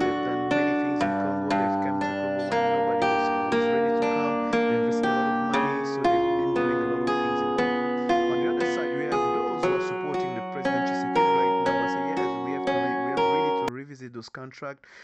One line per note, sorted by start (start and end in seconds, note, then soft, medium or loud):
0.00 1.10 F#3 medium
0.00 0.50 D4 medium
0.00 1.11 F#4 medium
0.00 1.11 A4 medium
0.51 2.01 D4 medium
1.01 1.49 G2 medium
1.50 5.54 G2 medium
2.01 4.01 D4 medium
2.52 3.51 A#3 medium
3.02 5.02 G4 medium
3.52 4.51 A#3 medium
4.02 5.64 D4 medium
4.53 5.64 A#3 medium
5.03 5.64 G4 medium
5.53 9.62 C#3 medium
6.04 8.08 F4 medium
6.56 7.57 B3 medium
7.07 9.10 G#4 medium
7.58 8.59 B3 medium
8.09 9.73 F4 medium
8.60 9.73 B3 medium
9.12 9.73 G#4 medium
9.63 13.67 F#3 medium
10.14 12.15 F#4 soft
10.65 11.65 C#4 soft
11.15 13.17 A#4 medium
11.66 12.66 C#4 medium
12.17 13.69 F#4 medium
12.67 13.69 C#4 medium
13.17 13.69 A#4 medium